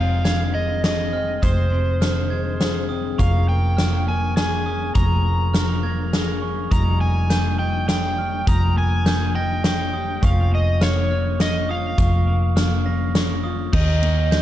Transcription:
Already playing: F1 F2 C3 G#3 C4 D#4 F4 C5 F5 F6
0.24 D#3 G#6, snare, closed hi-hat
0.53 G#3 D#5 G#6
0.83 G#4 D#5, snare, closed hi-hat
1.13 C4 F6
1.42 F1 F2 C5 D#6, kick, closed hi-hat
1.72 C3
2.01 D#3 F6, snare, closed hi-hat
2.30 G#3 G#6
2.61 G#4, snare, closed hi-hat
2.89 C4 D#6
3.18 F1 F3 A#3 C#4 A#4 F5 C#6, kick, closed hi-hat
3.48 A#3 G5
3.77 F3 F6, snare, closed hi-hat
4.07 A#3 G#5 F6
4.37 G#4 G#5, snare, closed hi-hat
4.66 C#4 D#6
4.95 F1 F3 A#5 C#6, kick, closed hi-hat
5.24 A#3
5.54 F3 F6, snare, closed hi-hat
5.83 A#3 G#6
6.13 G#4, snare, closed hi-hat
6.42 C#4 C#6
6.71 F1 F3 G3 D#4 A#5 D#6, kick, closed hi-hat
7.00 A#3 G#5
7.30 A#3 G6, snare, closed hi-hat
7.59 D#4 G5 G6
7.89 C#5 G5, snare, closed hi-hat
8.18 F6
8.47 F1 F3 A#5 D#6, kick, closed hi-hat
8.76 A#3 G#5
9.05 A#3 G6, snare, closed hi-hat
9.35 D#4 G5 A#6
9.64 C#5 G5, snare, closed hi-hat
9.93 G4 D#6
10.22 F1 F3 C#4 F4 F5 C#6, kick, closed hi-hat
10.52 A#3 D#5
10.81 A#3 C#5 F6, snare, closed hi-hat
11.11 C#4 F6
11.40 C#5 D#5, snare, closed hi-hat
11.69 F4 F5 D#6
11.98 F1 F3 C#6, kick, closed hi-hat
12.27 A#3
12.56 A#3 F6, snare, closed hi-hat
12.85 C#4 A#6
13.15 C#5, snare, closed hi-hat
13.44 F4 D#6
13.72 D#2 D#3 D#4 G4 A#4 D#5 G6, kick, crash
14.02 A#3, ride
14.31 G3 G6, snare, ride

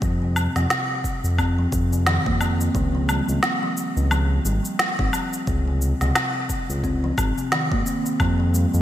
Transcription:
0.02 F2, kick, shaker
0.22 C3
0.36 low woodblock, shaker
0.56 F2 C3, snare, shaker
0.70 snare, shaker
1.04 kick, shaker
1.24 F2, shaker
1.38 C4, kick, low woodblock, shaker
1.58 F3
1.72 F2, kick, shaker
1.92 C3, shaker
2.06 D#3, snare, shaker
2.26 F2 A#3, kick
2.41 C4, low woodblock, shaker
2.61 shaker
2.75 C#2 F3, kick, shaker
2.95 F3
3.09 G3, low woodblock, shaker
3.28 C#2, shaker
3.43 snare, shaker
3.63 F3
3.77 shaker
3.97 C#2, shaker
4.11 F3, low woodblock, shaker
4.45 G#1 G3, shaker
4.65 shaker
4.79 snare, shaker
4.99 G#1 C4, kick
5.13 F3, low woodblock, shaker
5.33 shaker
5.47 C#2, kick, shaker
5.68 C3
5.82 shaker
6.01 C#2 C3, snare, shaker
6.15 snare, low woodblock, shaker
6.50 kick, shaker
6.69 C#2, shaker
6.84 C4, kick, shaker
7.04 F3
7.18 G#1, kick, low woodblock, shaker
7.38 C3, shaker
7.52 D#3, snare, shaker
7.72 G#1 A#3, kick
7.86 C4, shaker
8.06 shaker
8.20 F2 F3, kick, low woodblock, shaker
8.40 F3
8.54 G3, shaker
8.74 F2, shaker

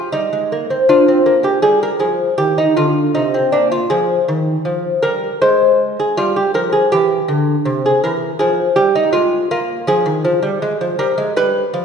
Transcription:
Already playing: F4
0.12 G3 D#4
0.33 G#3
0.52 A#3
0.70 C4
0.89 D4 F4
1.08 C4
1.26 A#3
1.43 G#3 G4
1.62 G3 G#4
1.83 A#4
2.00 F3 G#4
2.38 D#3 G4
2.58 D#4
2.77 D3 F4
3.15 C3 D#4
3.34 C4
3.52 A#2 D4
3.72 F4
3.90 F3 G#4
4.28 D#3
4.65 F3
5.02 G3 A#4
5.42 G#3 C5
6.00 G#4
6.17 G3 F4
6.36 G4
6.54 F3 A#4
6.72 G#4
6.92 E3 G4
7.28 D3
7.65 C3
7.86 G#4
8.04 E3 A#4
8.39 F3 G#4
8.76 G3 G4
8.95 D#4
9.13 G#3 F4
9.51 A#3 F4
9.87 F3 G#4
10.06 D#3
10.25 F3
10.43 G3
10.62 G#3
10.81 F3
10.99 G3 A#4
11.18 G#3
11.36 G3 B4
11.74 F3

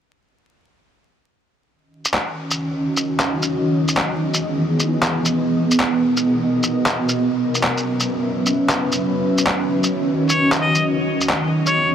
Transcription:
1.68 D#3 C#4 F#4 D#5
2.05 shaker
2.14 clap
2.51 shaker
2.97 shaker
3.20 clap, shaker
3.42 shaker
3.52 E3 B3 G#4
3.88 shaker
3.97 clap
4.34 shaker
4.80 shaker
5.03 clap, shaker
5.25 shaker
5.34 B2 A#4 D#5
5.71 shaker
5.80 clap
6.17 shaker
6.63 shaker
6.86 clap, shaker
7.09 shaker
7.18 F#3 C#4 B4 E5
7.55 shaker
7.64 clap
7.77 shaker
8.00 shaker
8.46 shaker
8.69 clap, shaker
8.92 shaker
9.00 D#3 F#4 D#5
9.38 shaker
9.47 clap
9.84 shaker
10.29 C#5, shaker
10.52 clap, shaker
10.61 D#5
10.75 shaker
10.85 E3 B3 G#4
11.21 shaker
11.30 clap
11.66 C#5, shaker

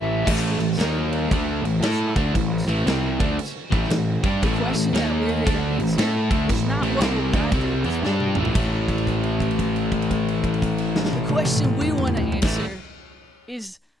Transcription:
Already playing: A1 A2 E3 A3 E5
0.25 A1 A2 E3 A3, kick, crash
0.58 A1 A2 E3, crash
0.78 D#2 D#3 A#3 D#4, snare, crash
1.12 crash
1.31 D2 D3 A3 D4, kick, crash
1.62 A1 A2 E3, crash
1.81 A2 A3 E4 A4, snare, crash
2.15 D2 D3 A3 D4, kick, crash
2.34 A1 A2 E3, kick, crash
2.66 A1 A2 E3 A3, crash
2.85 C2 C3 G3 C4, snare, crash
3.19 D2 D3 A3 D4, kick, crash
3.39 crash
3.71 A1 A2 E3 A3, kick, crash
3.83 snare
3.89 A1 A2 E3, snare, crash
4.23 G2 G3 D4 G4, kick, crash
4.41 A1 A2 E3 A3, kick, crash
4.74 A1 A2 E3, crash
4.93 D#2 D#3 A#3 D#4, snare, crash
5.29 crash
5.45 D2 D3 A3 D4, kick, crash
5.79 A1 A2 E3, crash
5.97 A2 A3 E4 A4, snare, crash
6.29 D2 D3 A3 D4, kick, crash
6.49 A1 A2 E3, kick, crash
6.81 A1 A2 E3 A3, crash
6.99 C2 C3 G3 C4, snare, crash
7.33 D2 D3 A3 D4, kick, crash
7.51 C2 C3 G3 C4, kick, crash
7.84 E2 E3 B3 E4, crash
8.02 G2 G3 D4 G4, snare
8.20 high tom
8.35 A1 A2 E3 A3, mid tom
8.45 floor tom
8.54 A1 A2 E3 A3, kick, crash
8.88 kick, crash
8.98 crash
9.07 kick, crash
9.23 crash
9.40 kick, crash
9.51 crash
9.59 kick, crash
9.76 crash
9.92 kick, crash
10.02 crash
10.11 kick, crash
10.28 crash
10.44 kick, crash
10.54 crash
10.62 kick, crash
10.78 crash
10.96 snare
11.05 snare
11.13 high tom
11.29 high tom
11.45 high tom
11.56 mid tom
11.64 mid tom
11.81 mid tom
11.98 mid tom
12.07 mid tom
12.17 floor tom
12.32 floor tom
12.42 A1 A2 E3, kick, snare, crash
12.46 A3

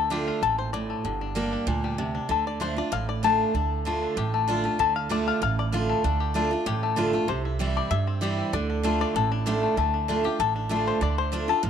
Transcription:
Already playing: D2 A4
0.10 D3 A3 D4 F4 G4
0.28 F4
0.42 A1 A#2 A4
0.58 C5
0.73 A2 D5
0.90 A3
1.04 G1 G2 D3
1.21 D4
1.35 G3 A#3 D4 G4
1.53 D4
1.67 D2 A#2 D4
1.84 G3
1.98 C3 D4
2.15 D4
2.29 D2 D3 A4
2.47 D5
2.60 D3 A3 D4 F4 C5
2.76 D4 F4 D5
2.92 A1 A2 F5
3.09 D5
3.23 D3 A3 D4 F4 A4
3.40 D4
3.54 D2 D3 D4
3.85 D3 A3 D4 F4
4.02 D4
4.17 A1 A2 G4
4.34 A3
4.48 D3 A3 D4 F4
4.64 A3 D4 F4
4.79 D2 D3 A4
4.96 F5
5.09 D3 A3 D4 F4 D5
5.28 F5
5.41 A1 A2 F5
5.59 D5
5.72 D3 A3 D4 F4
5.89 A3
6.04 D2 D3 D4
6.20 G4
6.34 D3 A3 D4 F4
6.51 D4 F4
6.66 A1 A2 G4
6.83 A3
6.96 D3 A3 D4 F4
7.13 A3 D4 F4
7.28 C2 C3 C5
7.45 E4
7.59 E3 G3 C4 E4
7.77 D5
7.91 G2 E5
8.07 C4
8.21 E3 G3 C4 E4 G4
8.38 G3
8.53 D2 D3 D5
8.70 D4
8.83 D3 A3 D4 F4
9.01 D5
9.15 A1 A2 A4
9.32 D4
9.46 D3 A3 D4 F4 G4
9.63 A3
9.77 D2 D3 A3
9.94 D4
10.08 D3 A3 D4 F4
10.24 D4 F4 G4
10.39 A1 A2 A4
10.56 D4
10.69 D3 A3 D4 F4
10.87 C5
11.01 D2 D3 D5
11.18 C5
11.32 D3 A3 D4 F4
11.48 D4 F4 A4
11.63 A1 A2 F4

